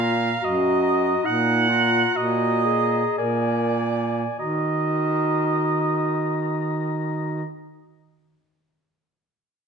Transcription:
Already playing: baritone saxophone A#2, clarinet F4, alto saxophone F5
0.03 soprano saxophone A#5
0.41 baritone saxophone F#2, clarinet F#4, alto saxophone D#5, soprano saxophone A#5
0.82 soprano saxophone A#5
1.22 baritone saxophone A#2, clarinet D#4, alto saxophone F#5, soprano saxophone A#5
1.67 clarinet F4, soprano saxophone A#5
2.14 baritone saxophone A#2, clarinet F#4, alto saxophone D#5, soprano saxophone A#5
2.64 clarinet G#4, soprano saxophone A#5
3.17 baritone saxophone A#2, clarinet A#4, alto saxophone D5, soprano saxophone G#5
3.80 soprano saxophone G#5
4.39 baritone saxophone D#3, clarinet F#4, alto saxophone D#5, soprano saxophone A#5

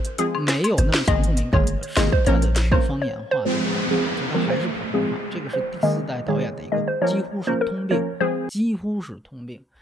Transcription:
0.05 closed hi-hat
0.18 synth stab F3 G#3 C4 G#4, synth pluck G#4, closed hi-hat, cabasa
0.35 high woodblock
0.48 cross-stick, snare, closed hi-hat
0.64 closed hi-hat, high woodblock
0.78 808-style bass G#1, synth pluck C5, closed hi-hat, cabasa
0.93 cross-stick, snare
1.07 808-style bass G#1, synth stab D#3 G#3 A#3 G#4, synth pluck D#5, kick, closed hi-hat, high woodblock
1.24 closed hi-hat
1.37 closed hi-hat, cabasa
1.53 808-style bass G1, synth stab D#3 G#3 A#3 G#4, synth pluck C#5, kick, high woodblock
1.67 closed hi-hat
1.83 closed hi-hat
1.96 808-style bass G#1, synth stab D#3 G#3 A#3 G#4, synth pluck D#5, cross-stick, snare, closed hi-hat, cabasa, high woodblock
2.12 synth pluck C5, kick
2.26 808-style bass A#1, synth stab F3 A#3 C#4 A#4, synth pluck C#5, closed hi-hat
2.42 closed hi-hat
2.56 snare, closed hi-hat, cabasa
2.72 synth stab F3 A#3 C#4 A#4, synth pluck C5, kick, high woodblock
3.02 synth pluck C#5
3.31 synth pluck C5
3.45 synth stab F3 G#3 C4 G#4, synth pluck C5, downlifter
3.91 synth stab F3 G#3 C4 G#4, synth pluck G#4
4.34 synth stab F3 G#3 C4 G#4, synth pluck A#4
4.50 synth pluck C5
4.94 synth stab F3 G#3 C4 G#4, synth pluck G#4
5.53 synth pluck C5
5.83 synth stab D#3 G#3 A#3 G#4, synth pluck D#5
6.28 synth stab D#3 G#3 A#3 G#4, synth pluck C#5
6.72 synth stab D#3 G#3 A#3 G#4, synth pluck D#5
6.88 synth pluck C5
7.01 synth stab F3 A#3 C#4 A#4, synth pluck C#5
7.47 synth stab F3 A#3 C#4 A#4, synth pluck C5
7.61 synth pluck A#4
7.90 synth stab F3 A#3 C#4 A#4, synth pluck C#5
8.20 synth stab F3 G#3 C4 G#4, synth pluck C5

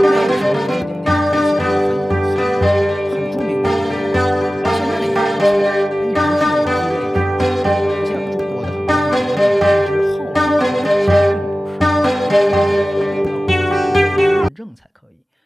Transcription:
Already playing: harmonium G2 D3
0.03 sitar D4, tabla na
0.15 sitar A3
0.28 sitar B3
0.41 sitar G3
0.54 sitar A3, tabla te
0.68 sitar B3, tabla te
0.82 tabla ke
0.95 tabla te
1.06 sitar D4, tabla na, tabla ge
1.32 sitar D4 G4
1.58 sitar B3 G4, tabla tin, tabla ge
2.10 sitar G4, tabla na, tabla ge
2.36 sitar B3 G4
2.61 harmonium G2 D3, sitar G3, tabla tin, tabla ge
2.89 sitar G4
3.13 tabla te
3.26 tabla te
3.39 sitar G4, tabla ke
3.51 tabla te
3.64 sitar A3, tabla tin, tabla ge
3.90 sitar G4
4.14 sitar B3, tabla tin, tabla ge
4.41 sitar G4
4.65 sitar A3, tabla tin, tabla ge
4.90 sitar G4
5.15 sitar A3, tabla na
5.40 sitar G3
5.66 sitar G4, tabla na
5.91 sitar G4
6.15 sitar D4, tabla na, tabla ge
6.41 sitar D4
6.66 sitar B3, tabla tin, tabla ge
6.90 sitar G4
7.15 sitar G4, tabla na, tabla ge
7.40 sitar B3, tabla ge
7.64 sitar G3, tabla tin, tabla ge
7.89 sitar G4
8.14 tabla te
8.27 tabla te
8.39 sitar G4, tabla ke
8.52 tabla te
8.63 sitar G4, tabla tin, tabla ge
8.88 sitar D4, tabla tin, tabla ge
9.12 sitar B3, tabla te
9.37 sitar G3, tabla te
9.61 sitar G3, tabla na, tabla ge
9.86 sitar G4
10.35 sitar D4, tabla tin, tabla ge
10.59 sitar B3, tabla te
10.84 sitar G3, tabla te
11.08 sitar G3, tabla na, tabla ge
11.80 sitar D4, tabla tin, tabla ge
12.04 sitar B3, tabla te
12.29 sitar G3, tabla te
12.52 harmonium G2 D3, sitar G3, tabla tin, tabla ge
12.77 sitar G4
13.01 sitar G4, tabla te
13.12 tabla te
13.25 sitar G4, tabla ke
13.36 tabla te
13.48 sitar F#4, tabla tin, tabla ge
13.71 sitar G4, tabla na
13.95 sitar G4, tabla tin, tabla ge
14.18 sitar F#4, tabla na
14.43 sitar G4, tabla tin, tabla ge

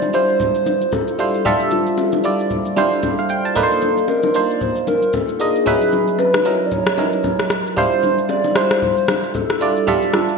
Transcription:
Already playing: fm electric piano G3 D4 E4 F4 C5, soft synth lead D5
0.02 low bongo, shaker
0.13 fm electric piano G3 D4 E4 F4 C5, soft synth lead C5, shaker
0.29 shaker
0.40 soft synth lead C5, low conga, shaker
0.55 shaker
0.66 low bongo, shaker
0.81 shaker
0.92 soft synth lead A4, high bongo, low conga, shaker
1.08 shaker
1.19 fm electric piano G3 D4 E4 F4 C5, shaker
1.34 shaker
1.45 fm electric piano G3 D4 F4 A4 E5, soft synth lead G4, low conga, shaker
1.60 shaker
1.71 soft synth lead F4, low bongo, shaker
1.87 shaker
1.97 high bongo, shaker
2.12 low bongo, shaker
2.24 fm electric piano G3 D4 E4 F4 D5, shaker
2.39 shaker
2.50 low conga, shaker
2.65 shaker
2.76 fm electric piano G3 D4 E4 F4 C5, low bongo, shaker
2.92 shaker
3.03 high bongo, low conga, shaker
3.18 fm electric piano F5, shaker
3.29 fm electric piano G5, shaker
3.45 fm electric piano A5, shaker
3.55 fm electric piano A#3 D4 D#4 F4 B4, soft synth lead A4, low conga, shaker
3.63 fm electric piano C5
3.71 shaker
3.82 low bongo, shaker
3.97 shaker
4.08 soft synth lead A#4, high bongo, shaker
4.23 low bongo, shaker
4.34 fm electric piano A#3 D4 D#4 F4 C5, soft synth lead D5, shaker
4.50 shaker
4.61 soft synth lead C5, low conga, shaker
4.76 shaker
4.87 soft synth lead A#4, low bongo, shaker
5.02 shaker
5.13 soft synth lead A4, high bongo, low conga, shaker
5.29 shaker
5.40 fm electric piano A#3 D4 D#4 F4 D#5, soft synth lead G#4, shaker
5.55 shaker
5.66 fm electric piano F#3 C#4 D#4 E4 B4, low conga, shaker
5.81 shaker
5.92 low bongo, shaker
6.08 shaker
6.18 soft synth lead B4, high bongo, shaker
6.33 cross-stick, low bongo, shaker
6.45 fm electric piano F#3 C#4 D#4 E4 A#4, shaker
6.66 soft synth lead D5
6.71 soft synth lead C#5, low conga, shaker
6.86 cross-stick, shaker
6.97 fm electric piano F#3 C#4 D#4 E4 A#4, low bongo, shaker
7.13 shaker
7.23 high bongo, low conga, shaker
7.39 cross-stick, shaker
7.50 cross-stick, shaker
7.66 shaker
7.76 fm electric piano G3 D4 E4 F4 C5, soft synth lead C5, low conga, shaker
7.92 shaker
8.03 low bongo, shaker
8.18 shaker
8.29 soft synth lead D5, high bongo, shaker
8.44 low bongo, shaker
8.55 fm electric piano G3 D4 E4 F4 C5, soft synth lead C5, cross-stick, shaker
8.71 cross-stick, shaker
8.82 soft synth lead C5, low conga, shaker
8.97 shaker
9.08 cross-stick, low bongo, shaker
9.23 shaker
9.34 soft synth lead A4, high bongo, low conga, shaker
9.50 cross-stick, shaker
9.61 fm electric piano G3 D4 E4 F4 D5, shaker
9.76 shaker
9.87 fm electric piano G3 D4 F4 A4 E5, soft synth lead G4, low conga, shaker
10.02 shaker
10.13 soft synth lead F4, cross-stick, low bongo, shaker
10.29 shaker

